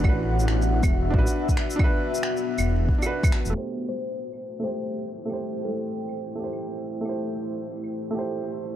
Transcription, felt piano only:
X:1
M:4/4
L:1/16
Q:"Swing 16ths" 1/4=137
K:Ador
V:1 name="Felt piano"
[DFB]8- [DFB]2 [DFB]6 | [DFB]8- [DFB]2 z [DFB]4- [DFB] | [A,Gc]8- [A,Gc]2 [A,Gc]6 | [A,Gc]8- [A,Gc]2 [A,Gc]6 |
[A,Gc]8- [A,Gc]2 [A,Gc]6 |]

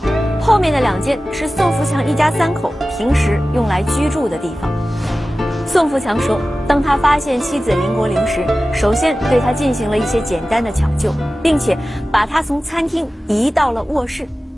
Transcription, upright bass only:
X:1
M:4/4
L:1/8
Q:"Swing" 1/4=78
K:Dm
V:1 name="Upright bass" clef=bass
A,,,4 A,,,4 | D,,4 A,,,4 | [K:F] F,,,4 C,,2 C,,2 | G,,,4 D,,2 =B,,,2 |]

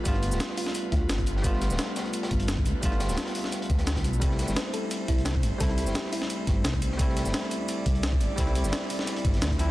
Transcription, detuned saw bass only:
X:1
M:4/4
L:1/16
Q:1/4=173
K:C
V:1 name="Detuned saw bass" clef=bass
G,,,3 D,,, z6 D,,2 G,,,4 | G,,,3 D,,, z6 G,,,4 D,, z | G,,,3 D,,, z6 D,,4 B,,,2 | C,,3 G,,, z6 C,,4 G,,, z |
C,,3 G,,, z6 G,,,2 C,,4 | C,,3 G,,, z6 C,,4 G,,, z | C,,3 G,,, z6 G,,,2 D,,4 |]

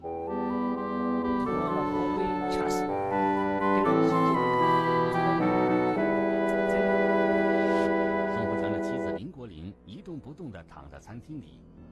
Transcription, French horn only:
X:1
M:3/4
L:1/8
Q:1/4=120
K:Em
V:1 name="French horn" clef=bass
z G,2 G,2 G, | F, F,2 F,2 F, | z G,2 G, E, E, | z E,2 E, F, F, |
G,6- | G,6 |]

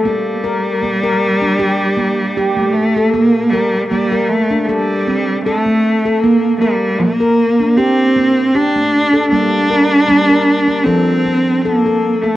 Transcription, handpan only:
X:1
M:4/4
L:1/16
Q:"Swing 16ths" 1/4=78
K:Gm
V:1 name="Handpan"
B,2 B2 B, B2 D G2 B,2 G A,2 A | B,2 B2 B, B2 D A2 C2 A A,2 A | B,2 B2 B, B2 D G2 B,2 G A,2 A | B,2 B2 B, B2 D A2 C2 A A2 A |]
V:2 name="Handpan" clef=bass
z16 | z16 | z16 | G,4 G,4 F,8 |]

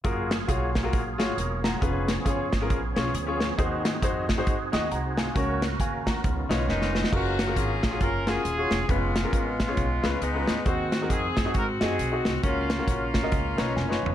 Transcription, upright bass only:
X:1
M:4/4
L:1/8
Q:"Swing" 1/4=136
K:F#
V:1 name="Upright bass" clef=bass
F,,,2 B,,,2 A,,, G,,, =E,,,2 | E,,,2 F,,, G,,, A,,, B,,, =D,,2 | D,,2 E,,2 F,, D,, ^B,,,2 | C,,2 D,,2 C,, B,,, E,,,2 |
F,,,2 G,,, A,,, F,,,2 D,,, =E,,, | E,,,2 G,,, A,,, B,,, C,, C,, =D,, | D,,2 E,, F,, G,, F,, B,,, ^B,,, | C,,2 A,,,2 C,, B,,, F,,, =G,,, |]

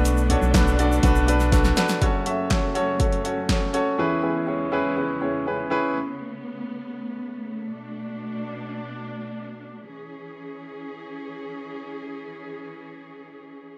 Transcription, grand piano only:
X:1
M:4/4
L:1/8
Q:1/4=122
K:Emix
V:1 name="Grand piano"
[DFAB] [DFAc] [DFAB] [DFAd] [DFAB] [DFAB] [DFAB] [DFAB] | [CFAc] [CFAe] [CFAc] [CFAc] [CFAc] [CFAc] [CFAc] [CFAc] | [CEGB] [CEGB] [CEGc] [CEGB] [CEGB] [CEGc] [CEGB] [CEGB] | z8 |
z8 | z8 | z8 |]
V:2 name="Grand piano" clef=bass
B,,2 z6 | [F,,,F,,]8 | [E,,E,]8 | z8 |
z8 | z8 | z8 |]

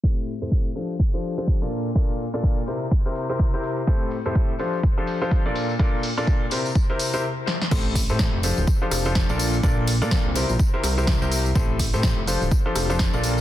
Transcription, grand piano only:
X:1
M:4/4
L:1/16
Q:"Swing 16ths" 1/4=125
K:F
V:1 name="Grand piano"
[A,,CEGAc]2 z [A,,CEGAc]2 z [F,DFGAc] z2 [F,DFGAc]2 [F,DFGAc]2 [B,,DFABd]2 z | [B,,DFABd]2 z [B,,DFABd]2 z [C,CEGBc] z2 [C,CEGBc]2 [C,CEGBc]2 [C,CEGBc]2 z | [A,,CEGAc]2 z [A,,CEGAc]2 z [F,DFGAc] z2 [F,DFGAc]2 [F,DFGAc]2 [B,,DFABd]2 z | [B,,DFABd]2 z [B,,DFABd]2 z [C,CEGBc] z2 [C,CEGBc]2 [C,CEGBc] z4 |
[A,,CEGAc]2 z [A,,CEGAc]2 z [F,DFGAc] z2 [F,DFGAc]2 [F,DFGAc]2 [B,,DFABd]2 z | [B,,DFABd]2 z [B,,DFABd]2 z [C,CEGBc] z2 [C,CEGBc]2 [C,CEGBc]2 [C,CEGBc]2 z | [A,,CEGAc]2 z [A,,CEGAc]2 z [F,DFGAc] z2 [F,DFGAc]2 [F,DFGAc]2 [B,,DFABd]2 z |]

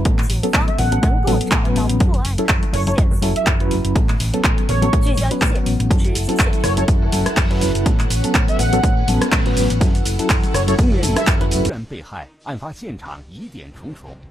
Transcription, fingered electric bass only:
X:1
M:4/4
L:1/16
Q:"Swing 16ths" 1/4=123
K:F#m
V:1 name="Fingered electric bass" clef=bass
A,, z A,,, z A,, z A,,, z A,, z A,,, z A,,2 A,,, A,,, | F,, z F,,, z F,, z F,,, z F,, z F,,, z F,,2 F,,, F,,, | A,, z A,,, z A,, z A,,, z A,, z A,,, z A,, z A,,, A,,, | F,, z F,,, z F,, z F,,, z F,, z F,,, z F,,2 F,,, F,,, |
A,, z A,,, z A,, z A,,, z A,, z A,,, z A,,2 A,,, A,,, | z2 F,,, z F,, z F,,, z F,, z F,,, z F,,2 F,,, F,,, |]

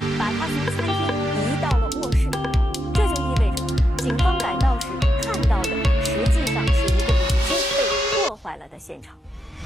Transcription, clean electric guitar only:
X:1
M:4/4
L:1/8
Q:"Swing 16ths" 1/4=145
K:Dm
V:1 name="Clean electric guitar"
A z3 G4 | A3 G3 F2- | F z3 F4 | ^c3 A c3 A |
^c2 c2 c c c c |]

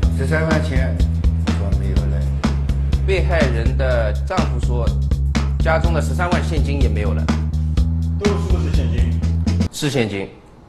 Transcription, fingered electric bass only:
X:1
M:4/4
L:1/8
Q:"Swing 16ths" 1/4=124
K:C#dor
V:1 name="Fingered electric bass" clef=bass
E,,2 E,, E,, E,, E,, E,, =C,, | C,,2 C,, C,, C,, C,, C,, C,,- | C,,2 C,, C,, C,, C,, C,, =D,, | D,,2 D,, D,, D,, D,, D,, D,, |
E,,2 E,, E,, E,, E,, E,, ^E,, |]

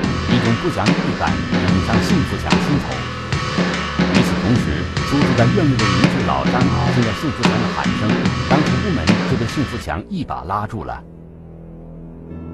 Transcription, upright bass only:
X:1
M:4/4
L:1/8
Q:"Swing 16ths" 1/4=73
K:Em
V:1 name="Upright bass" clef=bass
E,,, z2 G,,, E,,, E,,,3 | z3 E,,,2 B,,,3 | E,,, z2 G,,, E,,, E,,,3 |]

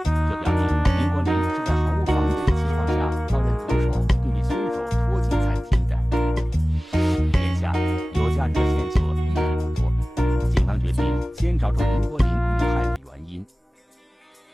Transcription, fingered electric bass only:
X:1
M:4/4
L:1/16
Q:"Swing 16ths" 1/4=74
K:Ebm
V:1 name="Fingered electric bass" clef=bass
E,, z F,, E,, F,,3 z E,,2 =D,, z E,,4 | B,,, z C,, B,,, C,,2 z2 B,,,2 A,,, z B,,,4 | E,, z F,, E,, F,,3 z E,,2 =D,, z E,,4 | B,,, z C,, B,,, C,,3 z B,,,2 A,,, z B,,,4 |]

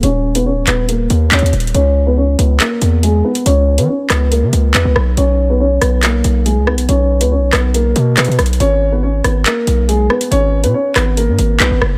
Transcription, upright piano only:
X:1
M:4/4
L:1/16
Q:1/4=140
K:G#m
V:1 name="Upright piano"
[Cc]3 [B,B] [Cc]2 [B,B]2 [A,A]4 [Cc]2 z2 | [Cc]3 [B,B] [Cc]2 [B,B]2 [A,A]4 [G,G]2 [B,B]2 | [Cc]3 [B,B] [Cc]2 [B,B]2 [A,A]4 [B,B]2 z2 | [Cc]3 [B,B] [Cc]2 [B,B]2 [A,A]4 [G,G]2 [B,B]2 |
[Cc]3 [B,B] [Cc]2 [B,B]2 [A,A]4 [B,B]2 z2 | [Cc]3 [B,B] [Cc]2 [B,B]2 [A,A]4 [G,G]2 [B,B]2 | [Cc]3 [B,B] [Cc]2 [B,B]2 [A,A]4 [B,B]2 z2 |]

